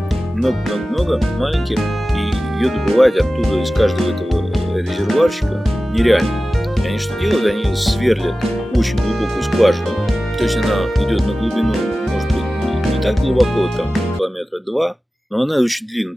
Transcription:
0.10 F1 F3 D#4 G#4, kick, snare, closed hi-hat
0.42 F3 D#4 G#4 A#4, closed hi-hat
0.54 G#1
0.66 F3 D#4 G#4 C5, finger snap, snare, closed hi-hat
0.82 muted picked electric bass stroke
0.98 D#2 F3 D4 D#4 F4, kick, closed hi-hat
1.21 G#1 F3 D#4 A#4, kick, snare, closed hi-hat
1.52 C2 F3 G#3 D#4 F4 G#4 C5, kick, closed hi-hat
1.76 G#1 F3 D#4 G#4 C5, finger snap, snare, closed hi-hat
2.09 E2 F3 D#4 G#4, kick, closed hi-hat
2.31 D#2 D#3 C4 G4, kick, snare, closed hi-hat
2.63 D#3 G3 C4 D#4 G#4 A#4, closed hi-hat
2.77 D2
2.87 D#3 C4 D#4 G4 A#4 C5, finger snap, snare, closed hi-hat
3.05 muted picked electric bass stroke
3.20 D#2 D#3 C4 G4 C5, kick, closed hi-hat
3.43 D#2 D#3 C4 G4, kick, snare, closed hi-hat
3.59 G3 D#4
3.75 F2 D#3 A#3 C4 G4, kick, closed hi-hat
3.87 G3 D#4
3.98 D#3 C4 D#4 G4 C5, finger snap, snare, closed hi-hat
4.29 F#2 D#3 C4 G4, kick, closed hi-hat
4.53 F2 F3 D#4 G#4, kick, snare, closed hi-hat
4.86 F3 D#4 G#4 A#4, closed hi-hat
4.98 G2, closed hi-hat
5.09 F3 D#4 G#4 C5, finger snap, snare, closed hi-hat
5.27 muted picked electric bass stroke, snare
5.42 G#2 F3 D4 D#4 G#4, kick, closed hi-hat
5.65 C2 F3 D#4 G#4, kick, snare, closed hi-hat
5.97 D#2 F3 G#3 D#4 F4 G#4 C5, kick, closed hi-hat
6.11 G#4
6.20 C2 F3 D#4 G#4 C5, finger snap, snare, closed hi-hat
6.53 G#1 F3 D#4 F4 A#4, kick, closed hi-hat
6.66 C5
6.76 G1 G3 F4 A#4, kick, snare, closed hi-hat
7.09 D3 G3 A#3 F4 G4 A#4, closed hi-hat
7.21 F1
7.31 G3 F4 A#4 D5, finger snap, snare, closed hi-hat
7.49 muted picked electric bass stroke
7.64 G1 G3 F4 G4, kick, closed hi-hat
7.86 G1 G3 F4 G4, kick, snare, closed hi-hat
8.18 A#1 D3 G3 A#3 F4 A#4, closed hi-hat
8.41 G3 F4 A#4 D5, finger snap, snare, closed hi-hat
8.59 A#3 G4
8.74 B1 G3 F4 C5, kick, closed hi-hat
8.86 F3 D4
8.97 A#1 G#3 D4 F4 G#4 A#4 F5, kick, snare, crash
9.29 G#3 D4 F4 A#4, closed hi-hat
9.42 D2
9.53 F2 G#3 D4 F4 G#4 C5 D5, finger snap, snare, closed hi-hat
9.85 G#3 D4 F4 G#4 C5, closed hi-hat
9.97 G#2
10.07 G#1 G#3 D4 F4 A#4, kick, snare, closed hi-hat
10.40 A#1 G#3 D4 F4 A#4, closed hi-hat
10.63 G#3 D4 F4 G#4 A#4 D5, finger snap, snare, closed hi-hat
10.96 C#2 G#3 D4 F4 A#4, kick, closed hi-hat
11.15 G3 C4 D#4 F4
11.19 C2 D#4 A#4 C5 G5, kick, snare, closed hi-hat
11.50 G3 C4 D#4 G4, closed hi-hat
11.63 C2
11.74 G3 C4 D#4 F4 A#4 C5, finger snap, snare, closed hi-hat
11.91 muted picked electric bass stroke, snare
12.06 D2 G3 C4 D#4 G4 A#4, closed hi-hat
12.29 D#2 G3 C4 D#4 G4 A#4, kick, snare, closed hi-hat
12.46 G3 D#4
12.61 G3 C4 D#4 F4, closed hi-hat
12.73 D#2 G3 D#4
12.84 C2 G3 C4 D#4 A#4 C5, finger snap, snare, closed hi-hat
13.17 B1 G3 C4 D#4 A#4, kick, closed hi-hat
13.40 A#1 F3 A#3 D4 G#4 F5 C6, kick, snare, closed hi-hat
13.72 F3 A#3 D4 G#4, closed hi-hat
13.84 D2
13.95 F2 F3 A#3 D4 G#4 A#4, finger snap, snare, closed hi-hat
14.12 snare

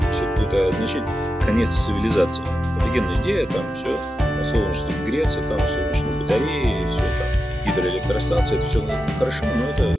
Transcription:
Already playing: E1 E3 F3 G4 B4 D5
0.00 D4 F4 G4 A4, kick, closed hi-hat
0.20 closed hi-hat
0.35 F1 D4 F4 G4 B4, kick, closed hi-hat
0.54 snare, closed hi-hat
0.70 D4 F4 G4 B4, snare, closed hi-hat
1.05 F1 D4 F4 G4 A4, open hi-hat
1.24 closed hi-hat
1.40 E1 E3 C4 E4 G4 C5, kick, closed hi-hat
1.75 C4 E4 G4 C5, kick, closed hi-hat
1.94 closed hi-hat
2.09 C4 E4 G4 C5, snare, closed hi-hat
2.28 closed hi-hat
2.44 E1 C4 E4 G4 C5, closed hi-hat
2.64 closed hi-hat
2.79 C4 E4 G4 C5, kick, closed hi-hat
2.98 closed hi-hat
3.14 G1 C4 E4 G4 C5, kick, closed hi-hat
3.32 closed hi-hat
3.49 C4 E4 G4 C5, snare, closed hi-hat
3.83 C2 C4 E4 G4 C5, open hi-hat
4.03 closed hi-hat
4.19 D2 D3 D4 F#4 A4 D5, kick, closed hi-hat
4.53 D4 F#4 A4 C5, kick, closed hi-hat
4.72 closed hi-hat
4.88 D4 F#4 A4 D5, snare, closed hi-hat
5.07 closed hi-hat
5.23 D2 D4 F#4 A4 D5, kick, closed hi-hat
5.42 closed hi-hat
5.58 D4 F#4 A4 D5, kick, closed hi-hat
5.93 D2 D4 F#4 A4 D5, kick, closed hi-hat
6.11 closed hi-hat
6.28 D4 F#4 A4 B4 F#5, snare, closed hi-hat
6.47 A5
6.63 A1 D4 F#4 A4 E5, kick, open hi-hat
6.81 closed hi-hat
6.98 B1 D3 A3 B3 F#4 D5 F#5, kick, crash
7.34 kick, ride
7.51 ride
7.67 D5 A5, snare, ride
8.03 B1 A3 D4 F#4, ride
8.21 ride
8.37 A4 F#5, kick, ride
8.73 D2, kick, ride
8.89 G4 E5, snare, ride
9.08 snare, ride
9.25 ride
9.42 D2 G4 D5, open hi-hat, ride
9.60 ride
9.77 E2 D3 E3 G3 D4 E4, kick, hi-hat pedal, ride

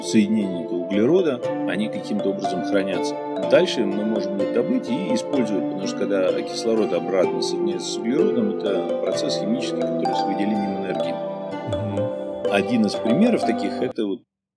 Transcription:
Already playing: D3 F3 D4 E4 A4 D5
0.42 E4
0.93 D4 C5
1.19 B4
1.43 D3 C5
1.94 C4
2.19 D5
2.44 D4 F5
2.93 A4
3.36 E5
3.42 F3 D5
3.91 D4
4.16 D5
4.39 C4 C5
4.87 A4
5.10 C5
5.33 D3 D5
5.83 B3
6.28 F4 B4
6.76 G4
7.23 F3 G4
7.71 F4
8.19 B3 A4
8.66 G4 D5
8.89 C5
9.07 E5
9.12 E3 D5
9.61 B3
9.82 E5
10.05 D4 G5
10.13 A5
10.19 G5
10.55 G4
10.95 E5
11.00 G3 D5
11.51 D4
11.73 D5
11.97 C5
12.45 G4 B4
12.94 G2 D5
13.07 D5 E5
13.23 C5 D5
13.43 B3 F5

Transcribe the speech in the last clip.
соединение этого углерода, они каким-то образом хранятся. Дальше мы можем добыть и использовать, потому что когда кислород обратно соединяется с углеродом, это процесс химический, который с выделением энергии. Угу. Один из примеров таких это вот